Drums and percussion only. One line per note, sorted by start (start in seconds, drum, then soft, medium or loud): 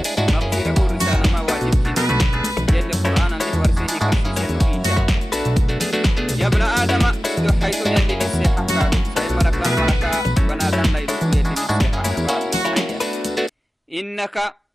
0.04 open hi-hat loud
0.04 tambourine medium
0.04 shaker medium
0.17 tambourine soft
0.17 high conga medium
0.17 shaker soft
0.28 kick loud
0.28 snare loud
0.28 closed hi-hat loud
0.28 tambourine medium
0.28 shaker soft
0.41 closed hi-hat soft
0.41 shaker soft
0.52 open hi-hat medium
0.52 tambourine medium
0.52 high conga medium
0.52 shaker medium
0.65 closed hi-hat soft
0.65 tambourine soft
0.65 shaker soft
0.76 kick loud
0.76 closed hi-hat medium
0.76 tambourine medium
0.76 shaker soft
0.89 closed hi-hat soft
0.89 shaker soft
1.00 open hi-hat loud
1.00 tambourine loud
1.00 high conga loud
1.00 low conga loud
1.00 shaker medium
1.13 kick medium
1.13 closed hi-hat soft
1.13 tambourine soft
1.13 shaker soft
1.24 kick loud
1.24 snare loud
1.24 closed hi-hat medium
1.24 tambourine medium
1.24 shaker soft
1.37 closed hi-hat soft
1.37 tambourine soft
1.37 high conga medium
1.37 shaker soft
1.48 open hi-hat loud
1.48 tambourine loud
1.48 shaker medium
1.61 closed hi-hat soft
1.61 tambourine soft
1.61 shaker soft
1.72 kick loud
1.72 closed hi-hat medium
1.72 tambourine medium
1.72 high conga medium
1.72 shaker soft
1.85 closed hi-hat soft
1.85 tambourine soft
1.85 shaker soft
1.96 open hi-hat loud
1.96 tambourine medium
1.96 low conga loud
1.96 shaker medium
2.09 closed hi-hat soft
2.09 tambourine soft
2.09 high conga medium
2.09 shaker soft
2.20 kick loud
2.20 snare loud
2.20 closed hi-hat medium
2.20 tambourine medium
2.20 shaker soft
2.33 closed hi-hat soft
2.33 shaker soft
2.44 open hi-hat loud
2.44 tambourine medium
2.44 high conga loud
2.44 shaker medium
2.57 closed hi-hat soft
2.57 tambourine soft
2.57 low conga loud
2.57 shaker soft
2.69 kick loud
2.69 closed hi-hat medium
2.69 tambourine medium
2.69 shaker soft
2.81 closed hi-hat soft
2.81 shaker soft
2.93 open hi-hat loud
2.93 tambourine medium
2.93 high conga loud
2.93 low conga loud
2.93 shaker medium
3.05 closed hi-hat soft
3.05 tambourine soft
3.05 shaker soft
3.16 kick loud
3.16 snare loud
3.16 closed hi-hat medium
3.16 tambourine soft
3.16 shaker soft
3.29 closed hi-hat soft
3.29 tambourine soft
3.29 high conga medium
3.29 shaker soft
3.41 open hi-hat loud
3.41 tambourine medium
3.41 shaker medium
3.53 closed hi-hat soft
3.53 tambourine soft
3.53 shaker soft
3.65 kick loud
3.65 closed hi-hat medium
3.65 tambourine medium
3.65 high conga loud
3.65 shaker soft
3.77 closed hi-hat soft
3.77 tambourine soft
3.77 shaker soft
3.88 open hi-hat loud
3.88 tambourine medium
3.88 shaker medium
4.01 closed hi-hat soft
4.01 tambourine soft
4.01 high conga medium
4.01 shaker soft
4.12 kick loud
4.12 snare loud
4.12 closed hi-hat medium
4.12 tambourine soft
4.12 shaker soft
4.25 closed hi-hat soft
4.25 shaker soft
4.36 open hi-hat loud
4.36 tambourine medium
4.36 high conga loud
4.36 shaker medium
4.49 closed hi-hat soft
4.49 tambourine soft
4.49 shaker soft
4.60 kick loud
4.60 closed hi-hat medium
4.60 tambourine medium
4.60 shaker soft
4.73 closed hi-hat soft
4.73 shaker soft
4.84 open hi-hat loud
4.84 tambourine medium
4.84 high conga loud
4.84 low conga medium
4.84 shaker medium
4.97 kick medium
4.97 tambourine soft
4.97 shaker soft
5.08 kick loud
5.08 snare loud
5.08 closed hi-hat medium
5.08 tambourine soft
5.08 shaker soft
5.21 closed hi-hat soft
5.21 tambourine soft
5.21 high conga medium
5.21 shaker soft
5.33 open hi-hat loud
5.33 tambourine medium
5.33 shaker medium
5.45 closed hi-hat soft
5.45 tambourine soft
5.45 shaker soft
5.56 kick loud
5.56 closed hi-hat medium
5.56 tambourine medium
5.56 high conga medium
5.56 shaker soft
5.69 closed hi-hat soft
5.69 tambourine soft
5.69 shaker soft
5.80 open hi-hat loud
5.80 tambourine medium
5.80 low conga loud
5.80 shaker medium
5.93 closed hi-hat soft
5.93 tambourine soft
5.93 high conga medium
5.93 shaker soft
6.04 kick loud
6.04 snare loud
6.04 closed hi-hat medium
6.04 tambourine soft
6.04 shaker soft
6.17 closed hi-hat soft
6.17 shaker soft
6.28 open hi-hat medium
6.28 tambourine medium
6.28 high conga loud
6.28 shaker medium
6.40 closed hi-hat soft
6.40 tambourine soft
6.40 low conga medium
6.40 shaker soft
6.52 kick loud
6.52 closed hi-hat medium
6.52 shaker soft
6.65 closed hi-hat soft
6.65 shaker soft
6.76 open hi-hat loud
6.76 tambourine medium
6.76 high conga loud
6.76 low conga medium
6.76 shaker medium
6.89 closed hi-hat soft
6.89 tambourine soft
6.89 shaker soft
7.00 kick loud
7.00 snare loud
7.00 closed hi-hat medium
7.00 shaker soft
7.13 closed hi-hat soft
7.13 tambourine soft
7.13 high conga medium
7.13 shaker soft
7.25 open hi-hat loud
7.25 tambourine medium
7.25 shaker medium
7.37 closed hi-hat soft
7.37 tambourine soft
7.37 shaker soft
7.49 kick loud
7.49 closed hi-hat medium
7.49 tambourine medium
7.49 high conga loud
7.49 shaker soft
7.61 closed hi-hat soft
7.61 tambourine soft
7.61 shaker soft
7.72 open hi-hat loud
7.72 tambourine medium
7.72 shaker medium
7.85 tambourine soft
7.85 high conga medium
7.85 shaker soft
7.96 kick loud
7.96 snare loud
7.96 closed hi-hat medium
7.96 tambourine soft
7.96 shaker soft
8.09 closed hi-hat soft
8.09 shaker soft
8.21 open hi-hat medium
8.21 tambourine medium
8.21 high conga medium
8.21 shaker medium
8.33 closed hi-hat soft
8.33 tambourine soft
8.33 shaker soft
8.45 kick loud
8.45 closed hi-hat medium
8.45 tambourine medium
8.45 shaker soft
8.57 closed hi-hat soft
8.57 shaker soft
8.68 open hi-hat loud
8.68 tambourine medium
8.68 high conga medium
8.68 low conga medium
8.68 shaker medium
8.81 kick medium
8.81 closed hi-hat soft
8.81 tambourine soft
8.81 shaker soft
8.92 kick loud
8.92 snare loud
8.92 closed hi-hat loud
8.92 tambourine soft
8.92 shaker soft
9.05 closed hi-hat soft
9.05 tambourine soft
9.05 high conga medium
9.05 shaker soft
9.16 open hi-hat medium
9.16 tambourine loud
9.16 shaker medium
9.28 closed hi-hat soft
9.28 tambourine soft
9.28 shaker soft
9.40 kick loud
9.40 closed hi-hat medium
9.40 tambourine soft
9.40 high conga medium
9.40 shaker soft
9.53 closed hi-hat soft
9.53 tambourine soft
9.53 shaker soft
9.65 open hi-hat loud
9.65 tambourine loud
9.65 low conga medium
9.65 shaker medium
9.77 closed hi-hat soft
9.77 tambourine soft
9.77 high conga medium
9.77 shaker soft
9.88 kick loud
9.88 snare loud
9.88 closed hi-hat medium
9.88 tambourine medium
9.88 shaker soft
10.01 closed hi-hat soft
10.01 shaker soft
10.13 open hi-hat medium
10.13 tambourine medium
10.13 high conga medium
10.13 shaker medium
10.25 closed hi-hat soft
10.25 tambourine soft
10.25 low conga medium
10.25 shaker soft
10.37 kick loud
10.37 closed hi-hat loud
10.37 shaker soft
10.49 closed hi-hat soft
10.49 shaker soft
10.60 open hi-hat loud
10.60 tambourine loud
10.60 high conga medium
10.60 low conga medium
10.60 shaker medium
10.73 tambourine soft
10.73 shaker soft
10.84 kick loud
10.84 snare loud
10.84 closed hi-hat loud
10.84 tambourine medium
10.84 shaker medium
10.97 closed hi-hat soft
10.97 tambourine soft
10.97 high conga medium
10.97 shaker soft
11.09 open hi-hat medium
11.09 tambourine loud
11.09 shaker medium
11.21 closed hi-hat soft
11.21 tambourine soft
11.21 shaker soft
11.32 kick loud
11.32 closed hi-hat loud
11.32 tambourine soft
11.32 high conga loud
11.32 shaker soft
11.45 closed hi-hat soft
11.45 tambourine soft
11.45 shaker soft
11.56 open hi-hat loud
11.56 tambourine medium
11.56 shaker medium
11.69 closed hi-hat soft
11.69 tambourine soft
11.69 high conga medium
11.69 shaker soft
11.80 kick loud
11.80 snare loud
11.80 closed hi-hat medium
11.80 tambourine medium
11.80 shaker soft
11.93 closed hi-hat soft
11.93 shaker soft
12.04 open hi-hat medium
12.04 tambourine medium
12.04 high conga medium
12.04 shaker medium
12.17 closed hi-hat soft
12.17 tambourine soft
12.17 shaker soft
12.29 closed hi-hat loud
12.29 tambourine medium
12.29 shaker soft
12.41 closed hi-hat soft
12.41 tambourine soft
12.41 shaker soft
12.53 open hi-hat loud
12.53 tambourine loud
12.53 high conga medium
12.53 low conga medium
12.53 shaker medium
12.65 closed hi-hat soft
12.65 tambourine soft
12.65 shaker soft
12.76 snare loud
12.76 closed hi-hat loud
12.76 tambourine medium
12.76 shaker soft
12.89 closed hi-hat soft
12.89 tambourine soft
12.89 high conga medium
12.89 shaker soft
13.01 open hi-hat medium
13.01 tambourine medium
13.01 shaker medium
13.13 closed hi-hat soft
13.13 tambourine soft
13.13 shaker soft
13.24 closed hi-hat loud
13.24 tambourine medium
13.24 high conga medium
13.24 shaker soft
13.36 closed hi-hat soft
13.36 tambourine soft
13.36 shaker soft